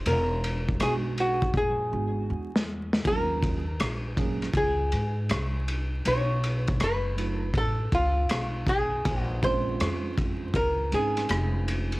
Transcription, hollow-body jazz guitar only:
0.07 0.77 A#4 medium
0.83 0.92 G#4 medium
1.20 1.57 F#4 medium
1.57 2.65 G#4 medium
3.07 4.61 A#4 medium
4.57 5.65 G#4 medium
6.07 6.84 C#5 medium
6.84 7.53 B4 medium
7.58 7.95 A4 medium
7.95 8.71 F4 medium
8.69 9.21 G#4 loud
9.21 9.40 F#4 loud
9.44 10.52 C5 loud
10.56 10.94 A#4 medium
10.94 11.65 G#4 medium

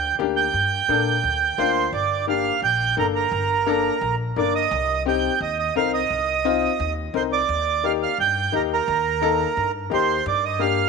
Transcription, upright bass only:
0.00 0.12 D2 loud
0.20 0.47 D2 medium
0.54 0.82 G2 medium
0.88 1.16 A#2 medium
1.24 1.51 D2 medium
1.58 1.86 D2 medium
1.93 2.48 G1 medium
2.62 2.90 A#1 medium
2.97 3.25 G1 medium
3.31 3.87 G1 medium
4.01 4.29 A#1 medium
4.36 4.64 G1 medium
4.71 5.27 C2 loud
5.41 5.68 D#2 medium
5.76 6.03 C2 medium
6.10 6.66 C2 medium
6.80 7.07 D#2 loud
7.14 7.42 C2 medium
7.49 8.04 D#2 loud
8.18 8.46 G2 medium
8.53 8.81 D#2 medium
8.88 9.43 D#2 loud
9.57 9.84 G2 medium
9.91 10.19 D#2 medium
10.26 10.81 G2 loud

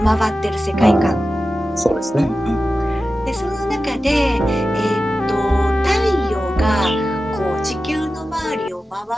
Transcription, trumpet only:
0.00 0.10 G#4 medium
0.09 0.80 G4 medium
0.84 1.95 F4 medium
1.93 2.30 D#4 medium
2.28 3.02 G4 medium
3.01 3.38 A#4 medium
3.36 3.96 G4 medium
4.11 4.49 A#4 medium
4.47 5.21 A4 medium
5.20 6.30 G4 medium
6.29 6.64 F#4 medium
6.62 7.39 A4 medium
7.37 7.72 G4 medium
7.71 8.30 F#4 medium
8.44 8.68 A4 medium

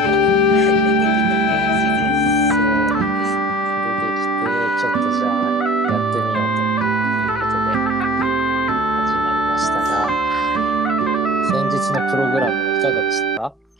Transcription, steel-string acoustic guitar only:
0.00 0.27 D4 medium
0.00 0.14 G4 medium
0.00 0.31 A4 medium
0.04 1.49 D2 medium
0.28 0.74 G3 soft
0.51 2.09 A3 medium
0.75 1.23 G3 medium
0.99 2.09 A4 medium
1.24 1.73 G3 soft
1.51 1.98 D2 medium
1.75 2.10 G3 medium
1.99 3.09 D2 medium
2.26 2.74 D4 soft
2.50 3.00 A4 medium
2.75 3.49 D4 soft
2.99 5.91 G3 medium
2.99 3.97 G4 medium
3.49 4.44 D4 medium
3.98 5.42 G4 medium
4.46 5.97 D4 soft
4.95 5.97 B3 medium
5.42 5.88 G4 medium
5.88 8.67 A2 medium
5.88 6.80 G4 soft
6.36 7.27 A3 soft
6.81 8.18 G4 medium
7.28 9.14 A3 soft
7.74 8.76 C4 medium
8.19 8.66 G4 medium
8.68 11.48 D2 medium
8.68 9.62 F#4 medium
9.15 10.09 D4 medium
9.62 9.85 E4 medium
9.85 10.99 F#4 soft
10.09 11.94 D4 medium
10.55 11.57 A3 medium
11.01 11.47 F#4 medium
11.48 13.37 G3 medium
11.48 12.43 G4 medium
11.94 12.93 D4 soft
12.43 13.37 G4 medium
12.93 13.37 D4 soft

